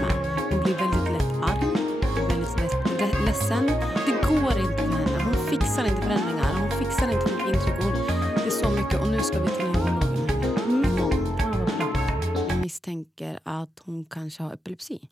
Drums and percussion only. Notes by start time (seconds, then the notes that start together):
0.10 kick, closed hi-hat
0.24 closed hi-hat
0.38 closed hi-hat
0.51 closed hi-hat
0.65 snare
0.78 closed hi-hat
0.93 kick, open hi-hat
1.06 closed hi-hat
1.20 kick, closed hi-hat
1.34 closed hi-hat
1.47 kick, closed hi-hat
1.61 closed hi-hat
1.75 snare
1.88 closed hi-hat
2.02 kick, open hi-hat
2.16 closed hi-hat
2.30 kick, closed hi-hat
2.44 closed hi-hat
2.58 kick, closed hi-hat
2.71 closed hi-hat
2.85 snare
2.99 closed hi-hat
3.13 kick, open hi-hat
3.26 kick, closed hi-hat
3.41 closed hi-hat
3.55 snare, closed hi-hat
3.68 closed hi-hat
3.82 closed hi-hat
3.96 snare
4.09 closed hi-hat
4.23 kick, open hi-hat
4.36 closed hi-hat
4.50 kick, closed hi-hat
4.64 closed hi-hat
4.78 closed hi-hat
4.92 closed hi-hat
5.06 snare
5.19 closed hi-hat
5.33 kick, open hi-hat
5.47 closed hi-hat
5.61 kick, closed hi-hat
5.75 snare, closed hi-hat
5.88 kick, closed hi-hat
6.02 closed hi-hat
6.16 snare
6.29 closed hi-hat
6.43 kick, open hi-hat
6.56 closed hi-hat
6.71 closed hi-hat
6.84 closed hi-hat
6.99 kick, closed hi-hat
7.12 closed hi-hat
7.26 snare
7.39 closed hi-hat
7.54 kick, open hi-hat
7.67 kick, closed hi-hat
7.81 closed hi-hat
7.95 closed hi-hat
8.09 closed hi-hat
8.22 closed hi-hat
8.37 snare
8.50 closed hi-hat
8.64 kick, open hi-hat
8.77 closed hi-hat
8.91 kick, closed hi-hat
9.05 closed hi-hat
9.19 closed hi-hat
9.33 closed hi-hat
9.47 snare
9.60 closed hi-hat
9.74 kick, open hi-hat
9.87 closed hi-hat
10.02 kick, closed hi-hat
10.16 snare, closed hi-hat
10.29 kick, closed hi-hat
10.43 snare, closed hi-hat
10.57 snare
10.70 closed hi-hat
10.84 kick, open hi-hat
10.98 closed hi-hat
11.12 kick, closed hi-hat
11.26 closed hi-hat
11.40 kick, closed hi-hat
11.53 closed hi-hat
11.67 snare
11.81 closed hi-hat
11.95 kick, open hi-hat
12.08 kick, closed hi-hat
12.22 closed hi-hat
12.36 snare, closed hi-hat
12.49 closed hi-hat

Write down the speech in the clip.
med. Hon blir väldigt lätt arg. Hon blir väldigt lätt ledsen. Det går inte för henne. Hon fixar inte förändringar. Hon fixar inte för mycket intryck. Och hon, det är så mycket. Och nu ska vi till neurologen med henne Mm. imorgon. Ja, vad bra. De misstänker att hon kanske har epilepsi.